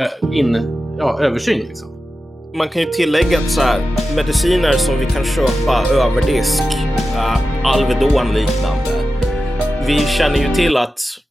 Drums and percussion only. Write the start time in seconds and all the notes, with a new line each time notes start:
3.22 kick, crash
3.60 closed hi-hat
3.97 snare, closed hi-hat
4.35 kick, closed hi-hat
4.72 closed hi-hat
5.09 kick, closed hi-hat
5.47 snare, closed hi-hat
5.85 closed hi-hat
6.22 kick, closed hi-hat
6.61 closed hi-hat
6.98 snare, closed hi-hat
7.35 kick, closed hi-hat
7.73 closed hi-hat
8.10 kick, closed hi-hat
8.47 snare, closed hi-hat
8.85 closed hi-hat
9.22 kick, closed hi-hat
9.61 closed hi-hat
9.98 snare, closed hi-hat
10.36 kick, closed hi-hat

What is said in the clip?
Eh, in, ja, översyn. Liksom. Man kan ju tillägga att så här, mediciner som vi kan köpa över disk, uh, Alvedon liknande, vi känner ju till att